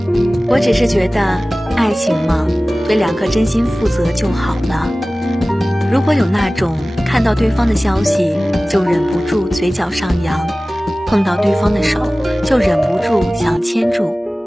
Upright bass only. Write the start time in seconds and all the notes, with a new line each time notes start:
0.14 A#1
0.72 A1
1.70 E2
2.29 D2
3.27 A1
3.85 A#1
4.83 F2
5.42 G2
6.40 D2
6.98 C2
7.95 G2
8.54 D2
9.51 D2
10.10 D#2
11.07 G2
11.65 A#1
12.63 F2
13.21 A1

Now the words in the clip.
我只是觉得，爱情嘛，对两个真心负责就好了。如果有那种看到对方的消息就忍不住嘴角上扬，碰到对方的手就忍不住想牵住。